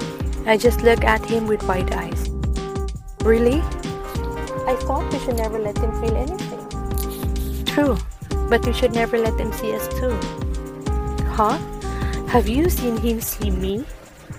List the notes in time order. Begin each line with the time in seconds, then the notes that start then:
Already playing: D#3 G3 C4 D4 D#4 G4 A#4
0.00 snare, closed hi-hat
0.20 kick
0.33 D#3 C4 D4 G4, closed hi-hat
0.65 C2 D#3 G#3 C4 G#4 G5, kick, closed hi-hat
0.96 kick, closed hi-hat
1.16 G#4, closed hi-hat
1.28 snare, closed hi-hat
1.60 A#1 D#3 G#3 C4 G4, open hi-hat
1.80 kick
1.92 D#3 G#3 C4 G4, closed hi-hat
2.12 C2, kick
2.25 C2, closed hi-hat
2.43 kick
2.56 G4, snare, closed hi-hat
2.75 kick, closed hi-hat
2.88 closed hi-hat
3.19 C2 D#3 C4 D4 G4, kick, closed hi-hat
3.52 B3 D4 F4, kick, closed hi-hat
3.71 F4, closed hi-hat
3.83 G4, snare, closed hi-hat
4.02 G3 C4 D#4
4.15 A#1 D#3 C4 D4 G4 A#4, kick, closed hi-hat
4.35 G3 D#4 G4
4.47 C5, closed hi-hat
4.68 C2 B3 D4 F4
4.80 C2, closed hi-hat
4.98 D#3 G3 C4 D4 D#4 G4 A#4
5.11 snare, closed hi-hat
5.31 kick
5.44 D#3 C4 D4 G4, closed hi-hat
5.76 C2 D#3 G#3 C4 G#4 G5, kick, closed hi-hat
6.08 kick, closed hi-hat
6.27 G#4, closed hi-hat
6.39 snare, closed hi-hat
6.71 A#1 D#3 G#3 C4 G4, closed hi-hat
6.91 kick
7.03 D#3 G#3 C4 G4, closed hi-hat
7.23 C2, kick
7.36 C2, closed hi-hat
7.66 G4, snare, closed hi-hat
7.86 kick
7.99 closed hi-hat
8.30 C2 D#3 C4 D4 G4, kick, closed hi-hat
8.62 B3 D4 F4, kick, closed hi-hat
8.82 F4, closed hi-hat
8.94 G4, snare, closed hi-hat
9.15 G3 C4 D#4
9.25 A#1 D#3 C4 D4 G4 A#4, kick, closed hi-hat
9.49 G3 D#4 G4
9.58 C5, closed hi-hat
9.78 C2 B3 D4 F4
9.91 C2, closed hi-hat
10.08 D#3 G3 C4 D4 D#4 G4 A#4
10.22 snare, closed hi-hat
10.41 kick
10.54 D#3 C4 D4 G4, closed hi-hat
10.86 C2 D#3 G#3 C4 G#4 G5, kick, closed hi-hat
11.18 kick, closed hi-hat
11.38 G#4, closed hi-hat
11.50 snare, closed hi-hat
11.81 A#1 D#3 G#3 C4 G4, open hi-hat
12.02 kick
12.13 D#3 G#3 C4 G4, closed hi-hat
12.33 C2, kick
12.46 C2, closed hi-hat
12.65 kick
12.77 G4, snare, closed hi-hat
12.97 kick, closed hi-hat
13.10 closed hi-hat
13.41 C2 D#3 C4 D4 G4, kick, closed hi-hat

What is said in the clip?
I just looked at him with wide eyes. Really? I thought we should never let him feel anything. True, but we should never let him see us too. Huh? Have you seen him see me?